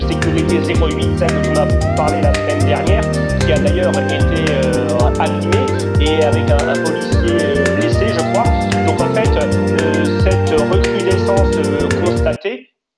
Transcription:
Already playing: fretless electric bass D#2, felt piano D#3 C4 G4 A#4, ambient pad G3 C4 D#4 A#4
0.12 shaker
0.21 kalimba G4, finger snap, closed hi-hat, mid tom, shaker
0.37 kalimba F4, closed hi-hat, shaker
0.47 fretless electric bass G2, felt piano D#3 C4 A#4, shaker
0.64 kalimba A#4, shaker
0.72 fretless electric bass D#2, felt piano D#3 C4, kalimba G4, ambient pad A5, kick, closed hi-hat, shaker
0.76 felt piano G4
0.91 closed hi-hat
1.01 kalimba C5, mid tom, shaker
1.17 shaker
1.23 native american-style wooden flute F5
1.28 kalimba G4, native american-style wooden flute D#5, finger snap, closed hi-hat, shaker
1.43 kalimba F4, closed hi-hat
1.55 shaker
1.70 kalimba A#4, kick, shaker
1.81 native american-style wooden flute F5, kalimba G5, closed hi-hat, mid tom, shaker
1.96 kalimba F5, closed hi-hat
2.07 fretless electric bass G2, kalimba A#4, shaker
2.15 native american-style wooden flute F5
2.23 native american-style wooden flute D#5, kick, shaker
2.34 kalimba G4, finger snap, closed hi-hat, shaker
2.50 kalimba F4, closed hi-hat, shaker
2.60 felt piano D#3 C4 G4, native american-style wooden flute F5, mid tom, shaker
2.76 kalimba A#4, shaker
2.86 fretless electric bass D#2, felt piano D#3 C4 A#4, kalimba G4, native american-style wooden flute D#5, kick, closed hi-hat, shaker
3.03 closed hi-hat
3.14 kalimba C5, native american-style wooden flute D5, shaker
3.29 fretless electric bass C2, shaker
3.40 kalimba G4, native american-style wooden flute C5, finger snap, closed hi-hat, mid tom, shaker
3.56 fretless electric bass G2, kalimba F4, closed hi-hat
3.67 native american-style wooden flute C5, kick, shaker
3.83 kalimba A#4, shaker
3.94 kalimba G5, closed hi-hat, shaker
4.09 kalimba F5, closed hi-hat
4.20 fretless electric bass D#2, felt piano D#3 C4 G4, kalimba D5, kick, mid tom, shaker
4.36 felt piano D#3 C4 G4, kalimba A#4, shaker
4.47 kalimba D5, finger snap, closed hi-hat, shaker
4.63 kalimba A#4, closed hi-hat, shaker
4.73 fretless electric bass G2, felt piano D#3 C4 F4, shaker
4.89 kalimba D5, closed hi-hat, shaker
4.98 fretless electric bass G2, felt piano F3 A#3, ambient pad G3 A#3 F4 A5, kalimba G4, native american-style wooden flute A4, kick, closed hi-hat, shaker
5.02 felt piano A5
5.15 closed hi-hat
5.26 kalimba C5, shaker
5.41 native american-style wooden flute A4, shaker
5.52 kalimba G4, finger snap, closed hi-hat, mid tom, shaker
5.68 kalimba F4, closed hi-hat
5.74 native american-style wooden flute C5
5.79 native american-style wooden flute A#4, shaker
5.95 kalimba A#4, kick, shaker
6.06 kalimba G5, closed hi-hat, shaker
6.21 kalimba F5, closed hi-hat
6.32 fretless electric bass A#2, kalimba A#4, mid tom, shaker
6.48 kick, shaker
6.59 kalimba G4, native american-style wooden flute C5, finger snap, closed hi-hat, shaker
6.75 kalimba F4, closed hi-hat, shaker
6.85 felt piano F3 A#3 A4, shaker
7.01 kalimba A#4, shaker
7.12 fretless electric bass G2, felt piano F3 A#3 A#4, kalimba G4, native american-style wooden flute D5, kick, closed hi-hat, mid tom, shaker
7.20 native american-style wooden flute C5
7.28 native american-style wooden flute D5, closed hi-hat
7.39 kalimba C5, shaker
7.55 fretless electric bass F2, native american-style wooden flute D5, shaker
7.65 kalimba G4, finger snap, closed hi-hat, shaker
7.81 fretless electric bass A#2, kalimba F4, closed hi-hat
7.92 native american-style wooden flute D#5, kick, mid tom, shaker
8.07 kalimba A#4, shaker
8.19 native american-style wooden flute F5, kalimba G5, closed hi-hat, shaker
8.34 kalimba F5, closed hi-hat
8.44 fretless electric bass G2, felt piano F3 A#3 A5, kalimba A#4, kick, shaker
8.61 shaker
8.71 kalimba G4, native american-style wooden flute F5, finger snap, closed hi-hat, mid tom, shaker
8.87 kalimba F4, closed hi-hat, shaker
8.98 fretless electric bass C3, felt piano F3 A#3 A#4, native american-style wooden flute A4, shaker
9.14 kalimba A#4, shaker
9.23 fretless electric bass G2, felt piano F3 A#3, kalimba G4, native american-style wooden flute A#4, kick, closed hi-hat, shaker
9.27 felt piano A5
9.41 closed hi-hat
9.52 kalimba C5, mid tom, shaker
9.67 shaker
9.78 kalimba G4, native american-style wooden flute C5, finger snap, closed hi-hat, shaker
9.94 kalimba F4, closed hi-hat
10.05 native american-style wooden flute A#4, shaker
10.20 kalimba A#4, kick, shaker
10.31 kalimba G5, closed hi-hat, mid tom, shaker
10.46 kalimba F5, closed hi-hat
10.58 fretless electric bass A#2, kalimba A#4, shaker
10.73 kick, shaker
10.84 kalimba G4, finger snap, closed hi-hat, shaker
11.00 kalimba F4, closed hi-hat, shaker
11.10 felt piano F3 A#3 A4, mid tom, shaker
11.26 kalimba A#4, shaker
11.37 fretless electric bass G2, felt piano F3 A#3 A#4, kalimba G4, kick, closed hi-hat, shaker
11.53 closed hi-hat, shaker
11.64 kalimba C5, shaker
11.80 fretless electric bass F2, shaker
11.91 kalimba G4, finger snap, closed hi-hat, mid tom, shaker
12.06 fretless electric bass A#2, kalimba F4, closed hi-hat, shaker
12.16 kick, shaker
12.33 kalimba A#4, shaker

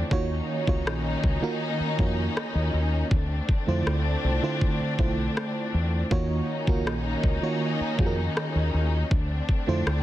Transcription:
Already playing: fm electric piano D3 A3 E4 F4 C5 D5
0.11 fingered electric bass D#2, fm electric piano D#3 A#3 F4 F#4 C#5, string section D#3 A#3 C#4 D#4, kick
0.67 fingered electric bass C#2, fm electric piano D#3 A#3 F4 F#4 C#5, kick
0.86 fingered electric bass A#1, cross-stick
1.24 fingered electric bass C#2, kick
1.42 fm electric piano D#3 A#3 F4 F#4 A#4
1.80 muted fingered electric bass stroke
1.98 fingered electric bass F2, fm electric piano D#3 A#3 F4 F#4 C#5, kick
2.37 cross-stick
2.55 fingered electric bass D#2
2.74 fingered electric bass D#2
3.11 fingered electric bass D2, string section D3 A3 C4 D4, kick
3.49 kick
3.67 fingered electric bass F2, fm electric piano D3 A3 E4 F4 C5
3.86 fingered electric bass D2, cross-stick
4.24 fingered electric bass C2
4.42 fm electric piano D3 A3 E4 F4 C5
4.61 kick
4.80 muted fingered electric bass stroke
4.98 fingered electric bass B1, fm electric piano D3 A3 E4 F4 C5, kick
5.37 cross-stick
5.74 fingered electric bass E2
6.11 fingered electric bass D#2, fm electric piano D#3 A#3 F4 F#4 C#5, string section D#3 A#3 C#4 D#4, kick
6.67 fingered electric bass C#2, fm electric piano D#3 A#3 F4 F#4 A#4, kick
6.86 fingered electric bass A#1, cross-stick
7.24 fingered electric bass C#2, kick
7.42 fm electric piano D#3 A#3 F4 F#4 C#5
7.80 muted fingered electric bass stroke
7.98 fingered electric bass F2, fm electric piano D#3 A#3 F4 F#4 G#4, kick
8.06 fm electric piano A#4
8.37 cross-stick
8.55 fingered electric bass D#2
8.74 fingered electric bass D#2
9.11 fingered electric bass D2, string section D3 A3 C4 D4, kick
9.49 kick
9.67 fingered electric bass F2, fm electric piano D3 A3 E4 F4 C5
9.86 fingered electric bass D2, cross-stick

